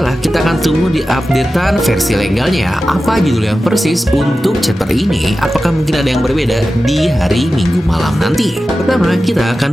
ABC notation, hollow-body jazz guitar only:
X:1
M:4/4
L:1/8
Q:"Swing" 1/4=174
K:Ebm
V:1 name="Hollow-body jazz guitar"
G A (3G F B c d _f =f | g e B F4- F | z4 z B2 d | =B2 z3 B2 d |
B2 z3 B2 d | e2 z4 z B | c A3 B3 z |]